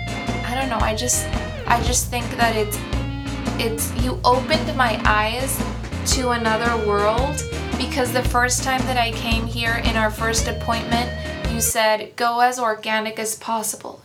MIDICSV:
0, 0, Header, 1, 5, 480
1, 0, Start_track
1, 0, Tempo, 532387
1, 1679, Time_signature, 4, 2, 24, 8
1, 10553, End_track
2, 0, Start_track
2, 0, Title_t, "Lead electric guitar"
2, 0, Program_c, 0, 29
2, 0, Note_on_c, 0, 77, 88
2, 568, Note_on_c, 0, 75, 78
2, 579, Note_off_c, 0, 77, 0
2, 1481, Note_off_c, 0, 75, 0
2, 2175, Note_on_c, 0, 68, 80
2, 2464, Note_off_c, 0, 68, 0
2, 2487, Note_on_c, 0, 65, 71
2, 2644, Note_off_c, 0, 65, 0
2, 2650, Note_on_c, 0, 61, 74
2, 3407, Note_off_c, 0, 61, 0
2, 3925, Note_on_c, 0, 58, 73
2, 4083, Note_off_c, 0, 58, 0
2, 4103, Note_on_c, 0, 58, 77
2, 4556, Note_off_c, 0, 58, 0
2, 5530, Note_on_c, 0, 70, 83
2, 6455, Note_off_c, 0, 70, 0
2, 6496, Note_on_c, 0, 72, 72
2, 6664, Note_off_c, 0, 72, 0
2, 6664, Note_on_c, 0, 70, 81
2, 6806, Note_off_c, 0, 70, 0
2, 6821, Note_on_c, 0, 67, 78
2, 6965, Note_off_c, 0, 67, 0
2, 6975, Note_on_c, 0, 63, 89
2, 7432, Note_off_c, 0, 63, 0
2, 9373, Note_on_c, 0, 75, 102
2, 10299, Note_off_c, 0, 75, 0
2, 10333, Note_on_c, 0, 72, 74
2, 10509, Note_off_c, 0, 72, 0
2, 10509, Note_on_c, 0, 70, 71
2, 10553, Note_off_c, 0, 70, 0
2, 10553, End_track
3, 0, Start_track
3, 0, Title_t, "Overdriven electric guitar"
3, 0, Program_c, 1, 29
3, 62, Note_on_c, 1, 62, 91
3, 66, Note_on_c, 1, 60, 87
3, 71, Note_on_c, 1, 56, 76
3, 74, Note_on_c, 1, 46, 69
3, 330, Note_off_c, 1, 62, 0
3, 332, Note_off_c, 1, 60, 0
3, 334, Note_off_c, 1, 56, 0
3, 336, Note_off_c, 1, 46, 0
3, 538, Note_on_c, 1, 62, 69
3, 544, Note_on_c, 1, 60, 71
3, 547, Note_on_c, 1, 56, 66
3, 549, Note_on_c, 1, 46, 65
3, 716, Note_off_c, 1, 62, 0
3, 718, Note_off_c, 1, 60, 0
3, 720, Note_off_c, 1, 56, 0
3, 721, Note_off_c, 1, 46, 0
3, 1018, Note_on_c, 1, 67, 80
3, 1023, Note_on_c, 1, 63, 83
3, 1028, Note_on_c, 1, 57, 76
3, 1030, Note_on_c, 1, 53, 76
3, 1287, Note_off_c, 1, 67, 0
3, 1290, Note_off_c, 1, 63, 0
3, 1292, Note_off_c, 1, 57, 0
3, 1293, Note_off_c, 1, 53, 0
3, 1494, Note_on_c, 1, 67, 73
3, 1501, Note_on_c, 1, 63, 65
3, 1503, Note_on_c, 1, 57, 63
3, 1507, Note_on_c, 1, 53, 64
3, 1673, Note_off_c, 1, 67, 0
3, 1677, Note_off_c, 1, 57, 0
3, 1677, Note_off_c, 1, 63, 0
3, 1679, Note_off_c, 1, 53, 0
3, 1981, Note_on_c, 1, 62, 74
3, 1982, Note_on_c, 1, 60, 77
3, 1986, Note_on_c, 1, 56, 76
3, 1988, Note_on_c, 1, 46, 65
3, 2248, Note_off_c, 1, 60, 0
3, 2248, Note_off_c, 1, 62, 0
3, 2250, Note_off_c, 1, 56, 0
3, 2252, Note_off_c, 1, 46, 0
3, 2461, Note_on_c, 1, 62, 73
3, 2464, Note_on_c, 1, 60, 64
3, 2467, Note_on_c, 1, 56, 65
3, 2473, Note_on_c, 1, 46, 53
3, 2728, Note_off_c, 1, 62, 0
3, 2729, Note_off_c, 1, 60, 0
3, 2731, Note_off_c, 1, 56, 0
3, 2734, Note_off_c, 1, 46, 0
3, 2935, Note_on_c, 1, 62, 78
3, 2940, Note_on_c, 1, 60, 75
3, 2943, Note_on_c, 1, 56, 75
3, 2948, Note_on_c, 1, 46, 65
3, 3205, Note_off_c, 1, 62, 0
3, 3207, Note_off_c, 1, 60, 0
3, 3209, Note_off_c, 1, 56, 0
3, 3211, Note_off_c, 1, 46, 0
3, 3413, Note_on_c, 1, 62, 79
3, 3419, Note_on_c, 1, 60, 75
3, 3421, Note_on_c, 1, 56, 62
3, 3426, Note_on_c, 1, 46, 68
3, 3684, Note_off_c, 1, 62, 0
3, 3686, Note_off_c, 1, 60, 0
3, 3688, Note_off_c, 1, 56, 0
3, 3690, Note_off_c, 1, 46, 0
3, 3893, Note_on_c, 1, 62, 88
3, 3898, Note_on_c, 1, 60, 75
3, 3904, Note_on_c, 1, 56, 79
3, 3906, Note_on_c, 1, 46, 69
3, 4164, Note_off_c, 1, 62, 0
3, 4166, Note_off_c, 1, 60, 0
3, 4169, Note_off_c, 1, 56, 0
3, 4170, Note_off_c, 1, 46, 0
3, 4376, Note_on_c, 1, 62, 73
3, 4380, Note_on_c, 1, 60, 72
3, 4385, Note_on_c, 1, 46, 55
3, 4386, Note_on_c, 1, 56, 58
3, 4645, Note_off_c, 1, 62, 0
3, 4647, Note_off_c, 1, 60, 0
3, 4650, Note_off_c, 1, 46, 0
3, 4650, Note_off_c, 1, 56, 0
3, 4856, Note_on_c, 1, 60, 79
3, 4856, Note_on_c, 1, 62, 89
3, 4862, Note_on_c, 1, 56, 84
3, 4865, Note_on_c, 1, 46, 68
3, 5125, Note_off_c, 1, 60, 0
3, 5125, Note_off_c, 1, 62, 0
3, 5128, Note_off_c, 1, 56, 0
3, 5130, Note_off_c, 1, 46, 0
3, 5335, Note_on_c, 1, 62, 79
3, 5340, Note_on_c, 1, 60, 73
3, 5341, Note_on_c, 1, 56, 70
3, 5345, Note_on_c, 1, 46, 65
3, 5512, Note_off_c, 1, 62, 0
3, 5515, Note_off_c, 1, 60, 0
3, 5516, Note_off_c, 1, 56, 0
3, 5517, Note_off_c, 1, 46, 0
3, 5813, Note_on_c, 1, 65, 83
3, 5818, Note_on_c, 1, 61, 79
3, 5822, Note_on_c, 1, 55, 82
3, 5826, Note_on_c, 1, 51, 74
3, 6083, Note_off_c, 1, 65, 0
3, 6086, Note_off_c, 1, 61, 0
3, 6088, Note_off_c, 1, 55, 0
3, 6090, Note_off_c, 1, 51, 0
3, 6296, Note_on_c, 1, 65, 71
3, 6301, Note_on_c, 1, 61, 71
3, 6302, Note_on_c, 1, 55, 68
3, 6307, Note_on_c, 1, 51, 61
3, 6565, Note_off_c, 1, 65, 0
3, 6568, Note_off_c, 1, 55, 0
3, 6568, Note_off_c, 1, 61, 0
3, 6570, Note_off_c, 1, 51, 0
3, 6780, Note_on_c, 1, 65, 83
3, 6785, Note_on_c, 1, 61, 88
3, 6787, Note_on_c, 1, 55, 74
3, 6793, Note_on_c, 1, 51, 74
3, 7047, Note_off_c, 1, 65, 0
3, 7050, Note_off_c, 1, 61, 0
3, 7051, Note_off_c, 1, 55, 0
3, 7053, Note_off_c, 1, 51, 0
3, 7262, Note_on_c, 1, 65, 73
3, 7265, Note_on_c, 1, 61, 72
3, 7269, Note_on_c, 1, 55, 64
3, 7272, Note_on_c, 1, 51, 63
3, 7436, Note_off_c, 1, 65, 0
3, 7438, Note_off_c, 1, 61, 0
3, 7440, Note_off_c, 1, 55, 0
3, 7441, Note_off_c, 1, 51, 0
3, 7740, Note_on_c, 1, 62, 84
3, 7743, Note_on_c, 1, 60, 90
3, 7746, Note_on_c, 1, 56, 82
3, 7751, Note_on_c, 1, 46, 79
3, 8007, Note_off_c, 1, 62, 0
3, 8009, Note_off_c, 1, 60, 0
3, 8010, Note_off_c, 1, 56, 0
3, 8013, Note_off_c, 1, 46, 0
3, 8224, Note_on_c, 1, 62, 72
3, 8228, Note_on_c, 1, 60, 68
3, 8232, Note_on_c, 1, 56, 60
3, 8236, Note_on_c, 1, 46, 56
3, 8490, Note_off_c, 1, 62, 0
3, 8492, Note_off_c, 1, 60, 0
3, 8494, Note_off_c, 1, 56, 0
3, 8496, Note_off_c, 1, 46, 0
3, 8703, Note_on_c, 1, 62, 88
3, 8707, Note_on_c, 1, 60, 89
3, 8708, Note_on_c, 1, 56, 78
3, 8711, Note_on_c, 1, 46, 65
3, 8969, Note_off_c, 1, 62, 0
3, 8971, Note_off_c, 1, 60, 0
3, 8972, Note_off_c, 1, 56, 0
3, 8973, Note_off_c, 1, 46, 0
3, 9178, Note_on_c, 1, 62, 73
3, 9182, Note_on_c, 1, 60, 74
3, 9188, Note_on_c, 1, 56, 64
3, 9190, Note_on_c, 1, 46, 63
3, 9355, Note_off_c, 1, 62, 0
3, 9357, Note_off_c, 1, 60, 0
3, 9360, Note_off_c, 1, 56, 0
3, 9361, Note_off_c, 1, 46, 0
3, 9663, Note_on_c, 1, 65, 80
3, 9664, Note_on_c, 1, 61, 77
3, 9667, Note_on_c, 1, 55, 70
3, 9672, Note_on_c, 1, 51, 78
3, 9930, Note_off_c, 1, 61, 0
3, 9930, Note_off_c, 1, 65, 0
3, 9932, Note_off_c, 1, 55, 0
3, 9935, Note_off_c, 1, 51, 0
3, 10142, Note_on_c, 1, 65, 67
3, 10147, Note_on_c, 1, 61, 63
3, 10148, Note_on_c, 1, 55, 69
3, 10153, Note_on_c, 1, 51, 62
3, 10410, Note_off_c, 1, 65, 0
3, 10413, Note_off_c, 1, 55, 0
3, 10413, Note_off_c, 1, 61, 0
3, 10415, Note_off_c, 1, 51, 0
3, 10553, End_track
4, 0, Start_track
4, 0, Title_t, "Fingered electric bass"
4, 0, Program_c, 2, 33
4, 0, Note_on_c, 2, 34, 97
4, 142, Note_off_c, 2, 34, 0
4, 245, Note_on_c, 2, 34, 86
4, 623, Note_off_c, 2, 34, 0
4, 724, Note_on_c, 2, 29, 83
4, 966, Note_off_c, 2, 29, 0
4, 1031, Note_on_c, 2, 29, 86
4, 1166, Note_off_c, 2, 29, 0
4, 1203, Note_on_c, 2, 29, 79
4, 1445, Note_off_c, 2, 29, 0
4, 1506, Note_on_c, 2, 36, 76
4, 1643, Note_off_c, 2, 36, 0
4, 1682, Note_on_c, 2, 34, 92
4, 2060, Note_off_c, 2, 34, 0
4, 2158, Note_on_c, 2, 34, 83
4, 2538, Note_off_c, 2, 34, 0
4, 2638, Note_on_c, 2, 34, 84
4, 2881, Note_off_c, 2, 34, 0
4, 2945, Note_on_c, 2, 34, 83
4, 3082, Note_off_c, 2, 34, 0
4, 3114, Note_on_c, 2, 34, 80
4, 3358, Note_off_c, 2, 34, 0
4, 3419, Note_on_c, 2, 41, 78
4, 3558, Note_off_c, 2, 41, 0
4, 3597, Note_on_c, 2, 34, 95
4, 3977, Note_off_c, 2, 34, 0
4, 4071, Note_on_c, 2, 34, 82
4, 4453, Note_off_c, 2, 34, 0
4, 4554, Note_on_c, 2, 34, 81
4, 4798, Note_off_c, 2, 34, 0
4, 4853, Note_on_c, 2, 34, 88
4, 4994, Note_off_c, 2, 34, 0
4, 5025, Note_on_c, 2, 34, 75
4, 5273, Note_off_c, 2, 34, 0
4, 5337, Note_on_c, 2, 41, 81
4, 5515, Note_off_c, 2, 41, 0
4, 5515, Note_on_c, 2, 39, 95
4, 5896, Note_off_c, 2, 39, 0
4, 5993, Note_on_c, 2, 39, 88
4, 6375, Note_off_c, 2, 39, 0
4, 6477, Note_on_c, 2, 39, 91
4, 6720, Note_off_c, 2, 39, 0
4, 6779, Note_on_c, 2, 39, 80
4, 6918, Note_off_c, 2, 39, 0
4, 6949, Note_on_c, 2, 39, 78
4, 7195, Note_off_c, 2, 39, 0
4, 7261, Note_on_c, 2, 46, 79
4, 7399, Note_off_c, 2, 46, 0
4, 7440, Note_on_c, 2, 34, 96
4, 7819, Note_off_c, 2, 34, 0
4, 7922, Note_on_c, 2, 34, 90
4, 8301, Note_off_c, 2, 34, 0
4, 8403, Note_on_c, 2, 34, 85
4, 8644, Note_off_c, 2, 34, 0
4, 8712, Note_on_c, 2, 34, 83
4, 8846, Note_off_c, 2, 34, 0
4, 8883, Note_on_c, 2, 34, 79
4, 9124, Note_off_c, 2, 34, 0
4, 9187, Note_on_c, 2, 38, 81
4, 9323, Note_off_c, 2, 38, 0
4, 9359, Note_on_c, 2, 39, 93
4, 9739, Note_off_c, 2, 39, 0
4, 9838, Note_on_c, 2, 39, 82
4, 10219, Note_off_c, 2, 39, 0
4, 10318, Note_on_c, 2, 39, 84
4, 10553, Note_off_c, 2, 39, 0
4, 10553, End_track
5, 0, Start_track
5, 0, Title_t, "Drums"
5, 69, Note_on_c, 9, 42, 62
5, 84, Note_on_c, 9, 38, 32
5, 159, Note_off_c, 9, 42, 0
5, 174, Note_off_c, 9, 38, 0
5, 242, Note_on_c, 9, 42, 82
5, 257, Note_on_c, 9, 38, 111
5, 332, Note_off_c, 9, 42, 0
5, 347, Note_off_c, 9, 38, 0
5, 551, Note_on_c, 9, 42, 60
5, 641, Note_off_c, 9, 42, 0
5, 723, Note_on_c, 9, 36, 109
5, 725, Note_on_c, 9, 42, 78
5, 813, Note_off_c, 9, 36, 0
5, 815, Note_off_c, 9, 42, 0
5, 1034, Note_on_c, 9, 42, 57
5, 1124, Note_off_c, 9, 42, 0
5, 1202, Note_on_c, 9, 36, 73
5, 1208, Note_on_c, 9, 42, 75
5, 1223, Note_on_c, 9, 38, 96
5, 1292, Note_off_c, 9, 36, 0
5, 1298, Note_off_c, 9, 42, 0
5, 1313, Note_off_c, 9, 38, 0
5, 1529, Note_on_c, 9, 38, 59
5, 1619, Note_off_c, 9, 38, 0
5, 1630, Note_on_c, 9, 43, 80
5, 1682, Note_on_c, 9, 36, 99
5, 1685, Note_on_c, 9, 42, 77
5, 1720, Note_off_c, 9, 43, 0
5, 1772, Note_off_c, 9, 36, 0
5, 1775, Note_off_c, 9, 42, 0
5, 1992, Note_on_c, 9, 42, 57
5, 2082, Note_off_c, 9, 42, 0
5, 2166, Note_on_c, 9, 42, 81
5, 2182, Note_on_c, 9, 38, 97
5, 2256, Note_off_c, 9, 42, 0
5, 2272, Note_off_c, 9, 38, 0
5, 2470, Note_on_c, 9, 42, 60
5, 2560, Note_off_c, 9, 42, 0
5, 2640, Note_on_c, 9, 36, 100
5, 2641, Note_on_c, 9, 42, 86
5, 2730, Note_off_c, 9, 36, 0
5, 2731, Note_off_c, 9, 42, 0
5, 2947, Note_on_c, 9, 42, 58
5, 3037, Note_off_c, 9, 42, 0
5, 3115, Note_on_c, 9, 42, 78
5, 3130, Note_on_c, 9, 38, 98
5, 3205, Note_off_c, 9, 42, 0
5, 3220, Note_off_c, 9, 38, 0
5, 3424, Note_on_c, 9, 42, 62
5, 3514, Note_off_c, 9, 42, 0
5, 3597, Note_on_c, 9, 36, 98
5, 3598, Note_on_c, 9, 42, 80
5, 3687, Note_off_c, 9, 36, 0
5, 3688, Note_off_c, 9, 42, 0
5, 3908, Note_on_c, 9, 42, 59
5, 3998, Note_off_c, 9, 42, 0
5, 4080, Note_on_c, 9, 42, 82
5, 4096, Note_on_c, 9, 38, 112
5, 4171, Note_off_c, 9, 42, 0
5, 4186, Note_off_c, 9, 38, 0
5, 4385, Note_on_c, 9, 42, 54
5, 4475, Note_off_c, 9, 42, 0
5, 4555, Note_on_c, 9, 36, 102
5, 4555, Note_on_c, 9, 42, 73
5, 4645, Note_off_c, 9, 36, 0
5, 4645, Note_off_c, 9, 42, 0
5, 4864, Note_on_c, 9, 42, 57
5, 4954, Note_off_c, 9, 42, 0
5, 5033, Note_on_c, 9, 42, 73
5, 5049, Note_on_c, 9, 38, 92
5, 5124, Note_off_c, 9, 42, 0
5, 5139, Note_off_c, 9, 38, 0
5, 5339, Note_on_c, 9, 42, 56
5, 5430, Note_off_c, 9, 42, 0
5, 5510, Note_on_c, 9, 42, 75
5, 5514, Note_on_c, 9, 36, 106
5, 5600, Note_off_c, 9, 42, 0
5, 5604, Note_off_c, 9, 36, 0
5, 5819, Note_on_c, 9, 42, 59
5, 5909, Note_off_c, 9, 42, 0
5, 5993, Note_on_c, 9, 42, 82
5, 6008, Note_on_c, 9, 38, 105
5, 6083, Note_off_c, 9, 42, 0
5, 6098, Note_off_c, 9, 38, 0
5, 6299, Note_on_c, 9, 42, 60
5, 6389, Note_off_c, 9, 42, 0
5, 6471, Note_on_c, 9, 42, 80
5, 6476, Note_on_c, 9, 36, 102
5, 6561, Note_off_c, 9, 42, 0
5, 6566, Note_off_c, 9, 36, 0
5, 6782, Note_on_c, 9, 42, 61
5, 6872, Note_off_c, 9, 42, 0
5, 6957, Note_on_c, 9, 42, 77
5, 6973, Note_on_c, 9, 38, 103
5, 7048, Note_off_c, 9, 42, 0
5, 7063, Note_off_c, 9, 38, 0
5, 7268, Note_on_c, 9, 42, 59
5, 7358, Note_off_c, 9, 42, 0
5, 7439, Note_on_c, 9, 36, 103
5, 7440, Note_on_c, 9, 42, 85
5, 7529, Note_off_c, 9, 36, 0
5, 7530, Note_off_c, 9, 42, 0
5, 7749, Note_on_c, 9, 42, 64
5, 7839, Note_off_c, 9, 42, 0
5, 7917, Note_on_c, 9, 42, 80
5, 7932, Note_on_c, 9, 38, 104
5, 8007, Note_off_c, 9, 42, 0
5, 8023, Note_off_c, 9, 38, 0
5, 8229, Note_on_c, 9, 42, 62
5, 8319, Note_off_c, 9, 42, 0
5, 8400, Note_on_c, 9, 36, 104
5, 8400, Note_on_c, 9, 42, 80
5, 8490, Note_off_c, 9, 36, 0
5, 8491, Note_off_c, 9, 42, 0
5, 8709, Note_on_c, 9, 42, 56
5, 8799, Note_off_c, 9, 42, 0
5, 8879, Note_on_c, 9, 36, 72
5, 8880, Note_on_c, 9, 42, 73
5, 8895, Note_on_c, 9, 38, 102
5, 8970, Note_off_c, 9, 36, 0
5, 8970, Note_off_c, 9, 42, 0
5, 8985, Note_off_c, 9, 38, 0
5, 9189, Note_on_c, 9, 42, 57
5, 9279, Note_off_c, 9, 42, 0
5, 9360, Note_on_c, 9, 36, 105
5, 9361, Note_on_c, 9, 42, 73
5, 9450, Note_off_c, 9, 36, 0
5, 9451, Note_off_c, 9, 42, 0
5, 9667, Note_on_c, 9, 42, 57
5, 9758, Note_off_c, 9, 42, 0
5, 9840, Note_on_c, 9, 42, 79
5, 9855, Note_on_c, 9, 38, 106
5, 9930, Note_off_c, 9, 42, 0
5, 9945, Note_off_c, 9, 38, 0
5, 10146, Note_on_c, 9, 42, 57
5, 10236, Note_off_c, 9, 42, 0
5, 10319, Note_on_c, 9, 42, 78
5, 10320, Note_on_c, 9, 36, 103
5, 10409, Note_off_c, 9, 42, 0
5, 10410, Note_off_c, 9, 36, 0
5, 10553, End_track
0, 0, End_of_file